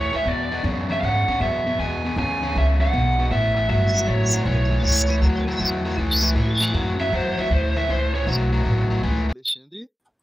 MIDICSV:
0, 0, Header, 1, 5, 480
1, 0, Start_track
1, 0, Key_signature, 3, "major"
1, 0, Tempo, 381437
1, 326, Time_signature, 4, 2, 24, 8
1, 11737, End_track
2, 0, Start_track
2, 0, Title_t, "Lead electric guitar"
2, 0, Program_c, 0, 29
2, 0, Note_on_c, 0, 73, 75
2, 181, Note_off_c, 0, 73, 0
2, 200, Note_on_c, 0, 76, 78
2, 349, Note_off_c, 0, 76, 0
2, 351, Note_on_c, 0, 74, 84
2, 786, Note_off_c, 0, 74, 0
2, 1159, Note_on_c, 0, 76, 83
2, 1238, Note_off_c, 0, 76, 0
2, 1268, Note_on_c, 0, 77, 70
2, 1307, Note_off_c, 0, 77, 0
2, 1320, Note_on_c, 0, 78, 89
2, 1776, Note_off_c, 0, 78, 0
2, 1782, Note_on_c, 0, 76, 87
2, 2221, Note_off_c, 0, 76, 0
2, 2261, Note_on_c, 0, 80, 92
2, 2700, Note_off_c, 0, 80, 0
2, 2756, Note_on_c, 0, 80, 95
2, 3235, Note_off_c, 0, 80, 0
2, 3244, Note_on_c, 0, 76, 89
2, 3325, Note_off_c, 0, 76, 0
2, 3538, Note_on_c, 0, 78, 93
2, 4168, Note_off_c, 0, 78, 0
2, 4173, Note_on_c, 0, 76, 85
2, 4641, Note_off_c, 0, 76, 0
2, 4656, Note_on_c, 0, 76, 82
2, 5134, Note_on_c, 0, 73, 83
2, 5145, Note_off_c, 0, 76, 0
2, 5576, Note_off_c, 0, 73, 0
2, 5615, Note_on_c, 0, 73, 68
2, 6520, Note_off_c, 0, 73, 0
2, 8823, Note_on_c, 0, 76, 88
2, 8972, Note_off_c, 0, 76, 0
2, 8995, Note_on_c, 0, 72, 85
2, 9289, Note_off_c, 0, 72, 0
2, 9315, Note_on_c, 0, 76, 77
2, 9458, Note_off_c, 0, 76, 0
2, 9469, Note_on_c, 0, 72, 85
2, 9766, Note_off_c, 0, 72, 0
2, 9775, Note_on_c, 0, 76, 91
2, 9928, Note_off_c, 0, 76, 0
2, 9948, Note_on_c, 0, 72, 84
2, 10240, Note_off_c, 0, 72, 0
2, 10246, Note_on_c, 0, 73, 93
2, 10403, Note_off_c, 0, 73, 0
2, 11737, End_track
3, 0, Start_track
3, 0, Title_t, "Overdriven electric guitar"
3, 0, Program_c, 1, 29
3, 0, Note_on_c, 1, 45, 75
3, 0, Note_on_c, 1, 52, 79
3, 128, Note_off_c, 1, 45, 0
3, 131, Note_off_c, 1, 52, 0
3, 157, Note_on_c, 1, 45, 65
3, 166, Note_on_c, 1, 52, 66
3, 306, Note_off_c, 1, 45, 0
3, 311, Note_off_c, 1, 52, 0
3, 320, Note_on_c, 1, 40, 76
3, 324, Note_on_c, 1, 47, 85
3, 608, Note_off_c, 1, 40, 0
3, 610, Note_off_c, 1, 47, 0
3, 645, Note_on_c, 1, 40, 68
3, 650, Note_on_c, 1, 47, 83
3, 781, Note_off_c, 1, 40, 0
3, 793, Note_off_c, 1, 47, 0
3, 796, Note_on_c, 1, 40, 78
3, 805, Note_on_c, 1, 49, 84
3, 1086, Note_off_c, 1, 40, 0
3, 1090, Note_off_c, 1, 49, 0
3, 1114, Note_on_c, 1, 40, 63
3, 1119, Note_on_c, 1, 49, 78
3, 1265, Note_off_c, 1, 40, 0
3, 1268, Note_off_c, 1, 49, 0
3, 1291, Note_on_c, 1, 40, 81
3, 1297, Note_on_c, 1, 49, 80
3, 1574, Note_off_c, 1, 40, 0
3, 1577, Note_off_c, 1, 49, 0
3, 1605, Note_on_c, 1, 40, 62
3, 1609, Note_on_c, 1, 49, 78
3, 1750, Note_off_c, 1, 40, 0
3, 1752, Note_off_c, 1, 49, 0
3, 1771, Note_on_c, 1, 40, 71
3, 1778, Note_on_c, 1, 47, 72
3, 2054, Note_off_c, 1, 40, 0
3, 2057, Note_off_c, 1, 47, 0
3, 2092, Note_on_c, 1, 40, 71
3, 2096, Note_on_c, 1, 47, 76
3, 2234, Note_off_c, 1, 40, 0
3, 2236, Note_off_c, 1, 47, 0
3, 2262, Note_on_c, 1, 40, 82
3, 2264, Note_on_c, 1, 47, 92
3, 2539, Note_off_c, 1, 40, 0
3, 2540, Note_off_c, 1, 47, 0
3, 2575, Note_on_c, 1, 40, 74
3, 2581, Note_on_c, 1, 47, 78
3, 2716, Note_off_c, 1, 40, 0
3, 2719, Note_off_c, 1, 47, 0
3, 2736, Note_on_c, 1, 40, 77
3, 2739, Note_on_c, 1, 49, 87
3, 3016, Note_off_c, 1, 40, 0
3, 3017, Note_off_c, 1, 49, 0
3, 3045, Note_on_c, 1, 40, 67
3, 3054, Note_on_c, 1, 49, 80
3, 3190, Note_off_c, 1, 40, 0
3, 3195, Note_off_c, 1, 49, 0
3, 3209, Note_on_c, 1, 40, 69
3, 3214, Note_on_c, 1, 49, 87
3, 3492, Note_off_c, 1, 40, 0
3, 3495, Note_off_c, 1, 49, 0
3, 3519, Note_on_c, 1, 40, 67
3, 3526, Note_on_c, 1, 49, 77
3, 3667, Note_off_c, 1, 40, 0
3, 3671, Note_off_c, 1, 49, 0
3, 3683, Note_on_c, 1, 40, 70
3, 3692, Note_on_c, 1, 47, 85
3, 3969, Note_off_c, 1, 40, 0
3, 3974, Note_off_c, 1, 47, 0
3, 4012, Note_on_c, 1, 40, 65
3, 4019, Note_on_c, 1, 47, 77
3, 4154, Note_off_c, 1, 40, 0
3, 4157, Note_off_c, 1, 47, 0
3, 4168, Note_on_c, 1, 45, 81
3, 4172, Note_on_c, 1, 52, 86
3, 4451, Note_off_c, 1, 45, 0
3, 4453, Note_off_c, 1, 52, 0
3, 4476, Note_on_c, 1, 45, 73
3, 4484, Note_on_c, 1, 52, 78
3, 4622, Note_off_c, 1, 45, 0
3, 4630, Note_off_c, 1, 52, 0
3, 4637, Note_on_c, 1, 45, 74
3, 4644, Note_on_c, 1, 54, 82
3, 4926, Note_off_c, 1, 45, 0
3, 4929, Note_off_c, 1, 54, 0
3, 4952, Note_on_c, 1, 45, 70
3, 4956, Note_on_c, 1, 54, 75
3, 5104, Note_off_c, 1, 45, 0
3, 5106, Note_off_c, 1, 54, 0
3, 5122, Note_on_c, 1, 45, 73
3, 5125, Note_on_c, 1, 54, 83
3, 5409, Note_off_c, 1, 45, 0
3, 5410, Note_off_c, 1, 54, 0
3, 5441, Note_on_c, 1, 45, 70
3, 5449, Note_on_c, 1, 54, 73
3, 5588, Note_off_c, 1, 45, 0
3, 5592, Note_off_c, 1, 54, 0
3, 5602, Note_on_c, 1, 45, 66
3, 5609, Note_on_c, 1, 52, 77
3, 5889, Note_off_c, 1, 45, 0
3, 5892, Note_off_c, 1, 52, 0
3, 5916, Note_on_c, 1, 45, 69
3, 5924, Note_on_c, 1, 52, 67
3, 6066, Note_off_c, 1, 45, 0
3, 6070, Note_off_c, 1, 52, 0
3, 6081, Note_on_c, 1, 45, 73
3, 6089, Note_on_c, 1, 52, 86
3, 6368, Note_off_c, 1, 45, 0
3, 6372, Note_off_c, 1, 52, 0
3, 6396, Note_on_c, 1, 45, 76
3, 6406, Note_on_c, 1, 52, 85
3, 6546, Note_off_c, 1, 45, 0
3, 6551, Note_off_c, 1, 52, 0
3, 6562, Note_on_c, 1, 45, 74
3, 6566, Note_on_c, 1, 54, 88
3, 6849, Note_off_c, 1, 45, 0
3, 6851, Note_off_c, 1, 54, 0
3, 6885, Note_on_c, 1, 45, 67
3, 6893, Note_on_c, 1, 54, 71
3, 7027, Note_off_c, 1, 45, 0
3, 7034, Note_off_c, 1, 54, 0
3, 7042, Note_on_c, 1, 45, 74
3, 7051, Note_on_c, 1, 54, 75
3, 7329, Note_off_c, 1, 45, 0
3, 7333, Note_off_c, 1, 54, 0
3, 7358, Note_on_c, 1, 45, 67
3, 7367, Note_on_c, 1, 54, 75
3, 7507, Note_off_c, 1, 45, 0
3, 7512, Note_off_c, 1, 54, 0
3, 7525, Note_on_c, 1, 45, 64
3, 7529, Note_on_c, 1, 52, 80
3, 7811, Note_off_c, 1, 45, 0
3, 7813, Note_off_c, 1, 52, 0
3, 7833, Note_on_c, 1, 45, 71
3, 7839, Note_on_c, 1, 52, 73
3, 7977, Note_off_c, 1, 45, 0
3, 7984, Note_off_c, 1, 52, 0
3, 7992, Note_on_c, 1, 45, 79
3, 7999, Note_on_c, 1, 52, 89
3, 8284, Note_off_c, 1, 45, 0
3, 8288, Note_off_c, 1, 52, 0
3, 8318, Note_on_c, 1, 45, 65
3, 8324, Note_on_c, 1, 52, 80
3, 8467, Note_off_c, 1, 45, 0
3, 8471, Note_off_c, 1, 52, 0
3, 8481, Note_on_c, 1, 45, 79
3, 8488, Note_on_c, 1, 54, 83
3, 8769, Note_off_c, 1, 45, 0
3, 8772, Note_off_c, 1, 54, 0
3, 8793, Note_on_c, 1, 45, 71
3, 8800, Note_on_c, 1, 54, 77
3, 8945, Note_off_c, 1, 45, 0
3, 8949, Note_off_c, 1, 54, 0
3, 8962, Note_on_c, 1, 45, 80
3, 8965, Note_on_c, 1, 54, 81
3, 9250, Note_off_c, 1, 45, 0
3, 9251, Note_off_c, 1, 54, 0
3, 9280, Note_on_c, 1, 45, 64
3, 9287, Note_on_c, 1, 54, 75
3, 9429, Note_off_c, 1, 45, 0
3, 9433, Note_off_c, 1, 54, 0
3, 9445, Note_on_c, 1, 45, 74
3, 9456, Note_on_c, 1, 52, 75
3, 9731, Note_off_c, 1, 45, 0
3, 9737, Note_off_c, 1, 52, 0
3, 9768, Note_on_c, 1, 45, 67
3, 9773, Note_on_c, 1, 52, 68
3, 9913, Note_off_c, 1, 45, 0
3, 9915, Note_off_c, 1, 52, 0
3, 9930, Note_on_c, 1, 45, 81
3, 9936, Note_on_c, 1, 52, 85
3, 10214, Note_off_c, 1, 45, 0
3, 10217, Note_off_c, 1, 52, 0
3, 10247, Note_on_c, 1, 45, 67
3, 10255, Note_on_c, 1, 52, 75
3, 10393, Note_off_c, 1, 45, 0
3, 10397, Note_off_c, 1, 52, 0
3, 10405, Note_on_c, 1, 45, 74
3, 10416, Note_on_c, 1, 54, 86
3, 10692, Note_off_c, 1, 45, 0
3, 10697, Note_off_c, 1, 54, 0
3, 10726, Note_on_c, 1, 45, 77
3, 10731, Note_on_c, 1, 54, 74
3, 10867, Note_off_c, 1, 45, 0
3, 10872, Note_off_c, 1, 54, 0
3, 10882, Note_on_c, 1, 45, 78
3, 10887, Note_on_c, 1, 54, 84
3, 11170, Note_off_c, 1, 45, 0
3, 11172, Note_off_c, 1, 54, 0
3, 11203, Note_on_c, 1, 45, 69
3, 11207, Note_on_c, 1, 54, 73
3, 11346, Note_off_c, 1, 45, 0
3, 11352, Note_off_c, 1, 54, 0
3, 11361, Note_on_c, 1, 45, 74
3, 11368, Note_on_c, 1, 52, 83
3, 11650, Note_off_c, 1, 45, 0
3, 11653, Note_off_c, 1, 52, 0
3, 11689, Note_on_c, 1, 45, 62
3, 11693, Note_on_c, 1, 52, 72
3, 11737, Note_off_c, 1, 45, 0
3, 11737, Note_off_c, 1, 52, 0
3, 11737, End_track
4, 0, Start_track
4, 0, Title_t, "Upright bass"
4, 0, Program_c, 2, 32
4, 0, Note_on_c, 2, 38, 82
4, 140, Note_off_c, 2, 38, 0
4, 321, Note_on_c, 2, 40, 77
4, 789, Note_off_c, 2, 40, 0
4, 803, Note_on_c, 2, 42, 88
4, 1270, Note_off_c, 2, 42, 0
4, 1290, Note_on_c, 2, 44, 82
4, 1583, Note_off_c, 2, 44, 0
4, 1763, Note_on_c, 2, 42, 84
4, 2230, Note_off_c, 2, 42, 0
4, 2244, Note_on_c, 2, 40, 76
4, 2710, Note_off_c, 2, 40, 0
4, 2722, Note_on_c, 2, 38, 89
4, 3189, Note_off_c, 2, 38, 0
4, 3216, Note_on_c, 2, 37, 83
4, 3676, Note_off_c, 2, 37, 0
4, 3693, Note_on_c, 2, 35, 86
4, 4155, Note_off_c, 2, 35, 0
4, 4163, Note_on_c, 2, 33, 80
4, 4629, Note_off_c, 2, 33, 0
4, 4640, Note_on_c, 2, 31, 91
4, 5108, Note_off_c, 2, 31, 0
4, 5123, Note_on_c, 2, 33, 82
4, 5589, Note_off_c, 2, 33, 0
4, 5605, Note_on_c, 2, 35, 89
4, 6071, Note_off_c, 2, 35, 0
4, 6089, Note_on_c, 2, 37, 84
4, 6553, Note_off_c, 2, 37, 0
4, 6566, Note_on_c, 2, 38, 82
4, 7031, Note_off_c, 2, 38, 0
4, 7048, Note_on_c, 2, 40, 80
4, 7513, Note_off_c, 2, 40, 0
4, 7523, Note_on_c, 2, 37, 83
4, 7990, Note_off_c, 2, 37, 0
4, 7999, Note_on_c, 2, 45, 78
4, 8469, Note_off_c, 2, 45, 0
4, 8482, Note_on_c, 2, 42, 89
4, 8950, Note_off_c, 2, 42, 0
4, 8968, Note_on_c, 2, 40, 80
4, 9262, Note_off_c, 2, 40, 0
4, 9439, Note_on_c, 2, 38, 84
4, 9909, Note_off_c, 2, 38, 0
4, 9917, Note_on_c, 2, 37, 77
4, 10388, Note_off_c, 2, 37, 0
4, 10402, Note_on_c, 2, 35, 88
4, 10871, Note_off_c, 2, 35, 0
4, 10881, Note_on_c, 2, 33, 85
4, 11350, Note_off_c, 2, 33, 0
4, 11367, Note_on_c, 2, 37, 83
4, 11737, Note_off_c, 2, 37, 0
4, 11737, End_track
5, 0, Start_track
5, 0, Title_t, "Muted upright bass strokes"
5, 165, Note_on_c, 9, 29, 35
5, 290, Note_off_c, 9, 29, 0
5, 1609, Note_on_c, 9, 29, 37
5, 1735, Note_off_c, 9, 29, 0
5, 9291, Note_on_c, 9, 29, 38
5, 9417, Note_off_c, 9, 29, 0
5, 11737, End_track
0, 0, End_of_file